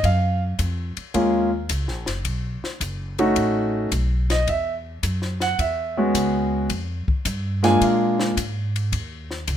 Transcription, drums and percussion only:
0.04 kick, ride
0.59 kick, hi-hat pedal, ride
0.97 ride
1.14 kick, ride
1.69 kick, hi-hat pedal, ride
1.88 snare
2.06 snare, ride
2.25 kick, ride
2.64 snare
2.81 kick, hi-hat pedal, ride
3.19 ride
3.36 kick, ride
3.92 kick, hi-hat pedal, ride
4.30 snare, ride
4.47 kick, ride
5.03 kick, hi-hat pedal, ride
5.22 snare
5.40 snare, ride
5.59 kick, ride
6.14 kick, hi-hat pedal, ride
6.70 kick, ride
7.08 kick
7.25 kick, hi-hat pedal, ride
7.64 snare, ride
7.81 kick, ride
8.20 snare
8.37 kick, hi-hat pedal, ride
8.76 ride
8.93 kick, ride
9.31 snare
9.48 kick, hi-hat pedal, ride

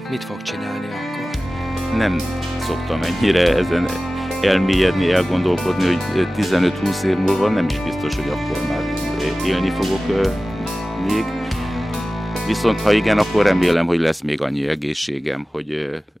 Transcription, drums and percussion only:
1.34 kick, closed hi-hat
1.77 closed hi-hat
2.19 closed hi-hat
2.41 snare
2.62 closed hi-hat
3.03 snare, closed hi-hat
3.46 kick, closed hi-hat
3.88 closed hi-hat
4.31 closed hi-hat
4.73 kick, closed hi-hat
5.16 closed hi-hat
5.58 closed hi-hat
5.79 snare
6.00 closed hi-hat
6.43 snare, closed hi-hat
6.86 closed hi-hat
7.28 closed hi-hat
7.70 kick, closed hi-hat
8.12 kick, closed hi-hat
8.55 closed hi-hat
8.97 closed hi-hat
9.19 snare
9.39 closed hi-hat
9.82 snare, closed hi-hat
10.25 kick, closed hi-hat
10.67 closed hi-hat
11.09 closed hi-hat
11.51 kick, closed hi-hat
11.94 closed hi-hat
12.36 closed hi-hat
12.78 closed hi-hat
13.20 snare, closed hi-hat
13.63 closed hi-hat

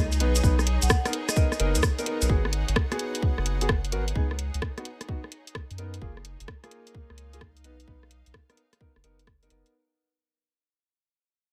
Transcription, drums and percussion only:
0.12 closed hi-hat, cabasa
0.20 closed hi-hat
0.35 closed hi-hat, cabasa
0.43 kick, cabasa
0.59 cross-stick, cabasa
0.67 closed hi-hat
0.82 closed hi-hat, cabasa
0.90 kick, cross-stick, cabasa
1.05 cross-stick, closed hi-hat, cabasa
1.13 closed hi-hat
1.29 cross-stick, closed hi-hat, cabasa
1.36 kick, cabasa
1.52 cross-stick, cabasa
1.60 closed hi-hat
1.75 closed hi-hat, cabasa
1.83 kick, cross-stick, cabasa
1.99 closed hi-hat, cabasa
2.06 closed hi-hat
2.22 closed hi-hat, cabasa
2.29 kick
2.45 cross-stick
2.53 closed hi-hat
2.68 closed hi-hat
2.76 kick, cross-stick
2.92 cross-stick, closed hi-hat
2.99 closed hi-hat
3.15 closed hi-hat
3.22 kick
3.38 cross-stick
3.46 closed hi-hat
3.61 closed hi-hat
3.69 kick, cross-stick
3.85 closed hi-hat
3.92 closed hi-hat
4.08 closed hi-hat
4.15 kick
4.31 cross-stick
4.39 closed hi-hat
4.54 closed hi-hat
4.62 kick, cross-stick
4.78 cross-stick, closed hi-hat
4.85 closed hi-hat
5.01 cross-stick, closed hi-hat
5.08 kick
5.24 cross-stick
5.32 closed hi-hat
5.47 closed hi-hat
5.55 kick, cross-stick
5.71 closed hi-hat
5.78 closed hi-hat
5.94 closed hi-hat
6.02 kick
6.17 cross-stick
6.25 closed hi-hat
6.40 closed hi-hat
6.48 kick, cross-stick
6.64 cross-stick, closed hi-hat
6.71 closed hi-hat
6.87 closed hi-hat
6.95 kick
7.10 cross-stick
7.18 closed hi-hat
7.33 closed hi-hat
7.41 kick, cross-stick
7.57 closed hi-hat
7.64 closed hi-hat
7.80 closed hi-hat
7.88 kick
8.03 cross-stick
8.11 closed hi-hat
8.26 closed hi-hat
8.34 kick, cross-stick
8.50 cross-stick, closed hi-hat
8.57 closed hi-hat
8.73 cross-stick, closed hi-hat
8.81 kick
8.96 cross-stick
9.04 closed hi-hat
9.19 closed hi-hat
9.27 kick, cross-stick
9.43 closed hi-hat
9.50 closed hi-hat
9.66 closed hi-hat

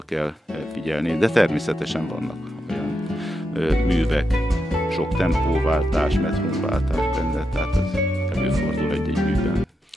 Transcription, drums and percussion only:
3.70 kick, closed hi-hat
3.90 cross-stick, closed hi-hat
4.10 closed hi-hat
4.30 kick, closed hi-hat
4.50 kick, cross-stick, closed hi-hat
4.71 closed hi-hat
4.91 closed hi-hat
5.11 closed hi-hat
5.31 kick, cross-stick, closed hi-hat
5.52 closed hi-hat
5.72 closed hi-hat
5.92 kick, cross-stick, closed hi-hat
6.12 kick, closed hi-hat
6.32 closed hi-hat
6.52 cross-stick, closed hi-hat
6.73 closed hi-hat
6.93 kick, closed hi-hat
7.13 cross-stick, closed hi-hat
7.33 closed hi-hat
7.53 kick, closed hi-hat
7.73 kick, cross-stick, closed hi-hat
7.94 closed hi-hat
8.14 closed hi-hat
8.34 closed hi-hat
8.54 kick, cross-stick, closed hi-hat
8.74 closed hi-hat
8.95 closed hi-hat
9.15 cross-stick, closed hi-hat
9.35 kick, closed hi-hat
9.55 closed hi-hat

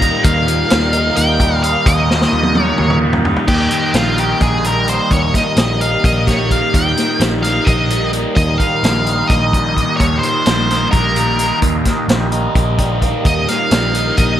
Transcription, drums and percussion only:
0.01 kick, closed hi-hat
0.24 kick, closed hi-hat
0.48 closed hi-hat
0.70 snare, closed hi-hat
0.93 closed hi-hat
1.16 closed hi-hat
1.40 kick, closed hi-hat
1.64 closed hi-hat
1.86 kick, closed hi-hat
2.11 snare
2.22 snare
2.43 high tom
2.55 high tom
2.78 mid tom
2.90 mid tom
3.13 floor tom
3.25 floor tom
3.36 floor tom
3.48 kick, crash
3.71 closed hi-hat
3.94 snare, closed hi-hat
4.18 closed hi-hat
4.41 kick, closed hi-hat
4.64 closed hi-hat
4.88 closed hi-hat
5.11 kick, closed hi-hat
5.34 kick, snare, closed hi-hat
5.57 snare, closed hi-hat
5.81 closed hi-hat
6.04 kick, closed hi-hat
6.27 kick, snare, closed hi-hat
6.51 kick, closed hi-hat
6.74 kick, closed hi-hat
6.97 snare, closed hi-hat
7.20 snare, closed hi-hat
7.44 snare, closed hi-hat
7.67 kick, closed hi-hat
7.90 closed hi-hat
8.13 closed hi-hat
8.37 kick, closed hi-hat
8.60 kick, closed hi-hat
8.84 snare, closed hi-hat
9.06 closed hi-hat
9.30 kick, snare, closed hi-hat
9.53 kick, closed hi-hat
9.77 kick, closed hi-hat
10.00 kick, closed hi-hat
10.23 closed hi-hat
10.46 snare, closed hi-hat
10.71 snare, closed hi-hat
10.93 kick, closed hi-hat
11.16 closed hi-hat
11.39 closed hi-hat
11.62 kick, closed hi-hat
11.85 kick, snare, closed hi-hat
12.09 snare, closed hi-hat
12.32 closed hi-hat
12.55 kick, closed hi-hat
12.78 kick, closed hi-hat
13.02 kick, closed hi-hat
13.25 kick, closed hi-hat
13.48 snare, closed hi-hat
13.71 snare, closed hi-hat
13.95 closed hi-hat
14.17 kick, closed hi-hat

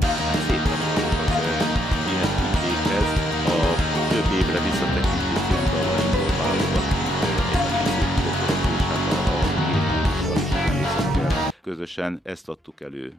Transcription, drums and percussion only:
0.02 kick, crash
0.18 crash
0.34 snare, crash
0.49 kick, crash
0.66 kick, crash
0.81 crash
0.96 snare, crash
1.12 kick, crash
1.28 kick, crash
1.44 crash
1.60 snare, crash
1.76 kick, crash
1.92 kick, crash
2.07 crash
2.23 snare, crash
2.38 kick, crash
2.54 kick, crash
2.69 crash
2.85 snare, crash
3.01 kick, crash
3.17 kick, crash
3.32 crash
3.47 snare, crash
3.63 kick, crash
3.79 kick, crash
3.95 crash
4.10 snare, crash
4.26 kick, crash
4.41 kick, crash
4.57 crash
4.74 snare
4.89 floor tom
5.04 kick, crash
5.20 crash
5.36 snare, crash
5.51 kick, crash
5.67 kick, crash
5.82 crash
5.98 snare, crash
6.13 kick, crash
6.29 kick, crash
6.44 crash
6.59 snare, crash
6.75 kick, crash
6.91 kick, crash
7.06 crash
7.22 snare, crash
7.38 kick, crash
7.53 kick, crash
7.69 crash
7.85 snare, crash
8.02 kick, crash
8.18 kick, crash
8.33 crash
8.48 snare, crash
8.64 kick, crash
8.80 kick, crash
8.95 crash
9.11 snare, crash
9.27 kick, crash
9.43 kick, snare
9.58 high tom
9.74 mid tom
9.90 floor tom
10.05 kick, open hi-hat
10.36 snare, open hi-hat
10.52 kick
10.67 kick, open hi-hat
10.98 snare, open hi-hat
11.15 kick
11.30 kick, open hi-hat

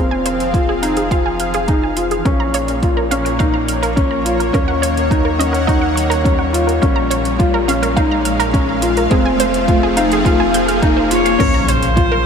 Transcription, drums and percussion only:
0.26 closed hi-hat
0.40 closed hi-hat
0.54 kick, closed hi-hat
0.83 closed hi-hat
0.97 closed hi-hat
1.11 kick, closed hi-hat
1.40 closed hi-hat
1.54 closed hi-hat
1.68 kick, closed hi-hat
1.97 closed hi-hat
2.11 closed hi-hat
2.25 kick, closed hi-hat
2.54 closed hi-hat
2.68 closed hi-hat
2.83 kick, closed hi-hat
3.11 closed hi-hat
3.26 closed hi-hat
3.40 kick, closed hi-hat
3.68 closed hi-hat
3.83 closed hi-hat
3.97 kick, closed hi-hat
4.26 closed hi-hat
4.40 closed hi-hat
4.54 kick, closed hi-hat
4.83 closed hi-hat
4.97 closed hi-hat
5.11 kick, closed hi-hat
5.41 closed hi-hat
5.54 closed hi-hat
5.68 kick, closed hi-hat
5.97 closed hi-hat
6.12 closed hi-hat
6.25 kick, closed hi-hat
6.54 closed hi-hat
6.69 closed hi-hat
6.83 kick, closed hi-hat
7.11 closed hi-hat
7.25 closed hi-hat
7.40 kick, closed hi-hat
7.69 closed hi-hat
7.83 closed hi-hat
7.97 kick, closed hi-hat
8.25 closed hi-hat
8.40 closed hi-hat
8.54 kick, closed hi-hat
8.82 closed hi-hat
8.97 closed hi-hat
9.11 kick, closed hi-hat
9.40 closed hi-hat
9.54 closed hi-hat
9.68 kick, closed hi-hat
9.97 closed hi-hat
10.12 closed hi-hat
10.25 kick, closed hi-hat
10.54 closed hi-hat
10.69 closed hi-hat
10.82 kick, closed hi-hat
11.11 closed hi-hat
11.26 closed hi-hat
11.40 kick, closed hi-hat, crash
11.68 closed hi-hat
11.83 closed hi-hat
11.97 kick, closed hi-hat

